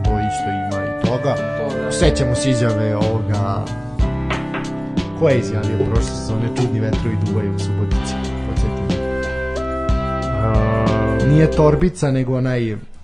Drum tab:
CC |------|------|------|------|
HH |xxxxxx|xxxxxx|xxxxxx|xxxxxx|
SD |---o--|---o--|---o--|---o--|
BD |o-----|o-----|o-----|o--o--|

CC |x-----|------|
HH |-xxxxx|xxxxxx|
SD |---o--|---o--|
BD |o-o---|o-o---|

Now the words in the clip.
to isto ima i toga. To da. Sećamo se izjave ovoga ko je izjavio prošle sezone čudni vetrovi duvaju u Subotici, podsjeti me. Uh, Nije torbica, nego onaj,